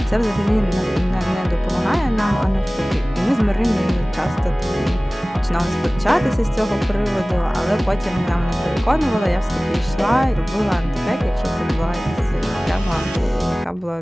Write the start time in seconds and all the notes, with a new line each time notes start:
Already playing: E3 G#3 B3 D#4 F#4 D#5 D#6
0.00 F#3 B3 D#4 G#4
0.11 high conga, low conga
0.22 F#3 B3 D#4 G#4, muted fingered electric bass stroke, open hi-hat, tambourine
0.35 E2 B3 D#4 G#4, tambourine, low conga
0.47 F#2 E3 A3 C#4 F#4 G#4, kick, tambourine
0.59 A3 C#4 G#4, low conga
0.71 E2, open hi-hat, tambourine, high conga
0.84 C#2 A3 C#4 G#4, tambourine
0.96 E3 A3 C#4 G#4, kick, snare
1.09 B2
1.20 F#2 E3 A3 C#4 G#4, open hi-hat, tambourine
1.33 A3 C#4 G#4, tambourine, high conga
1.45 E2 E3 F#3 G#3 B3 D#4 F#4 G#4, kick, tambourine
1.69 E2, open hi-hat, tambourine
1.81 B3 D#4 G#4, tambourine
1.94 F#3 B3 D#4 G#4, kick, snare
2.06 high conga, low conga
2.18 E3 G#3 B3 C#4 E4 G#4 D#5, muted fingered electric bass stroke, open hi-hat, tambourine
2.30 C#2 E4 G#4, tambourine, low conga
2.43 kick, tambourine
2.54 E4 G#4, low conga
2.67 open hi-hat, tambourine, high conga
2.79 C#2 E4 G#4, tambourine
2.91 B3 E4 G#4, kick, snare
3.04 C#3
3.15 B2 B3 E4 G#4, open hi-hat, tambourine
3.28 E4 G#4, tambourine, high conga
3.40 E2 E3 F#3 G#3 B3 D#4 F#4, kick
3.53 muted fingered electric bass stroke
3.65 E2, open hi-hat, tambourine
3.77 B3 D#4 G#4
3.89 F#3 B3 D#4 G#4, kick, snare, tambourine
4.01 high conga, low conga
4.13 F#3 B3 D#4 G#4, muted fingered electric bass stroke, open hi-hat, tambourine
4.26 E2, tambourine, low conga
4.37 F#2 E3 A3 C#4 F#4 G#4, kick, tambourine
4.50 A3 C#4 G#4, muted fingered electric bass stroke, low conga
4.62 E2, open hi-hat, tambourine, high conga
4.74 C#2 A3 C#4 G#4, tambourine
4.86 E3 A3 C#4 G#4, kick, snare
4.99 C#2
5.10 E3 A3 C#4 G#4, open hi-hat, tambourine
5.23 A3 C#4 G#4, tambourine, high conga
5.35 E2 E3 F#3 G#3 B3 D#4 F#4 G#4 D#5 D#6, kick, tambourine
5.60 E2, open hi-hat, tambourine
5.72 B3 D#4 G#4, tambourine
5.84 F#3 B3 D#4 G#4, kick, snare, tambourine
5.96 high conga, low conga
6.08 E3 G#3 B3 C#4 E4 G#4 D#5, muted fingered electric bass stroke, open hi-hat, tambourine
6.21 C#2 E4 G#4, tambourine, low conga
6.33 kick, tambourine
6.45 E4 G#4, low conga
6.57 open hi-hat, tambourine, high conga
6.69 C#2 E4 G#4, tambourine
6.81 B3 E4, kick, snare, tambourine
6.94 C#3
7.05 B2 B3 E4 G#4, open hi-hat, tambourine
7.18 E4 G#4, tambourine, high conga
7.30 E2 E3 F#3 G#3 B3 D#4 F#4 G#4, kick, tambourine
7.43 muted fingered electric bass stroke
7.55 E2, open hi-hat, tambourine
7.67 B3 D#4 G#4
7.79 F#3 B3 D#4 G#4, kick, snare
7.91 high conga, low conga
8.03 F#3 B3 D#4 G#4, muted fingered electric bass stroke, open hi-hat, tambourine
8.15 E2 B3 D#4 G#4, tambourine, low conga
8.27 F#2 E3 A3 C#4 F#4 G#4, kick, tambourine
8.40 A3 C#4 G#4, muted fingered electric bass stroke, low conga
8.52 E2, open hi-hat, tambourine, high conga
8.64 C#2 A3 C#4 G#4, tambourine
8.76 E3 A3 C#4 G#4, kick, snare
8.89 B2
9.00 F#2 E3 A3 C#4 G#4, open hi-hat, tambourine
9.13 A3 C#4 G#4, tambourine, high conga
9.25 E2 E3 F#3 G#3 B3 D#4 F#4 G#4, kick, tambourine
9.50 E2, open hi-hat, tambourine
9.62 B3 D#4 G#4, tambourine
9.74 F#3 B3 D#4 G#4, kick, snare
9.87 high conga, low conga
9.98 E3 G#3 B3 C#4 E4 G#4 D#5, muted fingered electric bass stroke, open hi-hat, tambourine
10.11 C#2, tambourine, low conga
10.23 kick, tambourine
10.35 E4 G#4, low conga
10.47 open hi-hat, tambourine, high conga
10.59 C#2 E4 G#4
10.71 B3 E4 G#4, kick, snare, tambourine
10.84 C#3
10.96 B2 B3 E4 G#4, open hi-hat, tambourine
11.08 E4 G#4, tambourine, high conga
11.20 E2 E3 F#3 G#3 B3 D#4 F#4 G#4, kick, tambourine
11.33 tambourine
11.45 E2, open hi-hat, tambourine
11.57 B3 D#4 G#4, tambourine
11.69 F#3 B3 D#4 G#4, kick, snare, tambourine
11.82 tambourine, high conga, low conga
11.93 F#3 B3 D#4 G#4, muted fingered electric bass stroke, open hi-hat, tambourine
12.06 E2, tambourine, low conga
12.17 F#2 E3 A3 C#4 F#4 G#4, kick, tambourine, reverse cymbal
12.30 A3 C#4 G#4, tambourine, low conga
12.43 A2, snare, open hi-hat, tambourine, high conga
12.54 F#1 A3 C#4 G#4, tambourine
12.67 E3 A3 G#4, kick, snare, tambourine
12.79 tambourine
12.91 C#2 E3 A3 C#4 G#4, open hi-hat, tambourine
13.03 A3 C#4 G#4, tambourine, high conga
13.15 E2 E3 F#3 G#3 B3 D#4 F#4 G#4 D#5 D#6, kick, crash
13.40 E2, open hi-hat, tambourine
13.52 B3 D#4 G#4, tambourine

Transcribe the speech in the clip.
Це взагалі не допомагає нам, а навпаки. І ми з Мариною часто там починали сперечатися з цього приводу, але потім вона мене переконувала. Я все таки йшла, робила антифейк, якщо це була якась е, тема, е, яка була